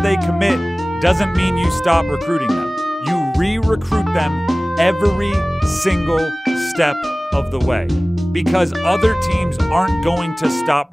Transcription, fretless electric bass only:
0, 0, Header, 1, 2, 480
1, 0, Start_track
1, 0, Tempo, 568720
1, 1381, Time_signature, 7, 3, 24, 8
1, 9060, End_track
2, 0, Start_track
2, 0, Title_t, "Fretless electric bass"
2, 0, Program_c, 0, 35
2, 0, Note_on_c, 0, 41, 77
2, 868, Note_off_c, 0, 41, 0
2, 900, Note_on_c, 0, 29, 82
2, 1118, Note_off_c, 0, 29, 0
2, 1142, Note_on_c, 0, 29, 84
2, 1359, Note_off_c, 0, 29, 0
2, 1383, Note_on_c, 0, 29, 92
2, 1491, Note_off_c, 0, 29, 0
2, 1623, Note_on_c, 0, 29, 73
2, 1839, Note_off_c, 0, 29, 0
2, 2823, Note_on_c, 0, 29, 83
2, 3040, Note_off_c, 0, 29, 0
2, 3062, Note_on_c, 0, 29, 90
2, 3303, Note_on_c, 0, 41, 75
2, 3316, Note_off_c, 0, 29, 0
2, 4228, Note_off_c, 0, 41, 0
2, 4263, Note_on_c, 0, 29, 84
2, 4480, Note_off_c, 0, 29, 0
2, 4502, Note_on_c, 0, 29, 86
2, 4719, Note_off_c, 0, 29, 0
2, 4743, Note_on_c, 0, 29, 90
2, 4850, Note_off_c, 0, 29, 0
2, 4984, Note_on_c, 0, 29, 81
2, 5200, Note_off_c, 0, 29, 0
2, 6181, Note_on_c, 0, 29, 82
2, 6398, Note_off_c, 0, 29, 0
2, 6422, Note_on_c, 0, 29, 97
2, 6662, Note_on_c, 0, 41, 70
2, 6674, Note_off_c, 0, 29, 0
2, 7586, Note_off_c, 0, 41, 0
2, 7620, Note_on_c, 0, 29, 86
2, 7837, Note_off_c, 0, 29, 0
2, 7861, Note_on_c, 0, 29, 87
2, 8077, Note_off_c, 0, 29, 0
2, 8099, Note_on_c, 0, 29, 101
2, 8208, Note_off_c, 0, 29, 0
2, 8340, Note_on_c, 0, 29, 80
2, 8557, Note_off_c, 0, 29, 0
2, 9060, End_track
0, 0, End_of_file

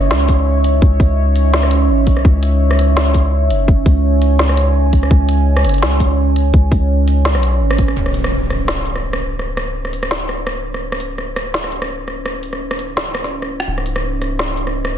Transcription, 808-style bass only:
0, 0, Header, 1, 2, 480
1, 0, Start_track
1, 0, Key_signature, 4, "minor"
1, 0, Tempo, 357143
1, 1106, Time_signature, 4, 2, 24, 8
1, 20121, End_track
2, 0, Start_track
2, 0, Title_t, "808-style bass"
2, 0, Program_c, 0, 38
2, 0, Note_on_c, 0, 30, 95
2, 140, Note_on_c, 0, 37, 98
2, 160, Note_off_c, 0, 30, 0
2, 1089, Note_off_c, 0, 37, 0
2, 1104, Note_on_c, 0, 37, 102
2, 2537, Note_on_c, 0, 32, 97
2, 2557, Note_off_c, 0, 37, 0
2, 2782, Note_on_c, 0, 35, 85
2, 2802, Note_off_c, 0, 32, 0
2, 3006, Note_off_c, 0, 35, 0
2, 3023, Note_on_c, 0, 37, 98
2, 4702, Note_on_c, 0, 30, 94
2, 4722, Note_off_c, 0, 37, 0
2, 5170, Note_off_c, 0, 30, 0
2, 5186, Note_on_c, 0, 37, 92
2, 6852, Note_off_c, 0, 37, 0
2, 6864, Note_on_c, 0, 37, 100
2, 7587, Note_on_c, 0, 30, 96
2, 7607, Note_off_c, 0, 37, 0
2, 7823, Note_on_c, 0, 37, 96
2, 7843, Note_off_c, 0, 30, 0
2, 8770, Note_off_c, 0, 37, 0
2, 8785, Note_on_c, 0, 37, 99
2, 9876, Note_on_c, 0, 35, 96
2, 9896, Note_off_c, 0, 37, 0
2, 10228, Note_on_c, 0, 32, 98
2, 10248, Note_off_c, 0, 35, 0
2, 10693, Note_off_c, 0, 32, 0
2, 10708, Note_on_c, 0, 25, 83
2, 18365, Note_off_c, 0, 25, 0
2, 18384, Note_on_c, 0, 25, 85
2, 20121, Note_off_c, 0, 25, 0
2, 20121, End_track
0, 0, End_of_file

